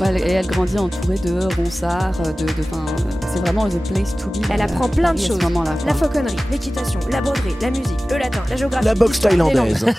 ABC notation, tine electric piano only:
X:1
M:4/4
L:1/16
Q:"Swing 16ths" 1/4=123
K:Cm
V:1 name="Tine electric piano"
[B,DEc]6- [B,DEc] [B,DEc]8- [B,DEc] | [B,DEc]6- [B,DEc] [B,DEc]3 [B,DEc]6 | [B,DEc]6- [B,DEc] [B,DEc]6- [B,DEc] [B,DEc]2 | [B,DFd]6- [B,DFd] [B,DFd]3 [B,DFd]6 |
[B,DFd]6- [B,DFd] [B,DFd]8- [B,DFd] |]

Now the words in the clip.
Ouais, elle- et elle grandit entourée de ronsards, de, de, fin, euh, c'est vraiment the place to be. Elle là, apprend plein de Paris, choses. ce moment-là. quoi. La fauconnerie, l'équitation, la broderie, la musique, le latin, la géographie. La boxe thaïlandaise.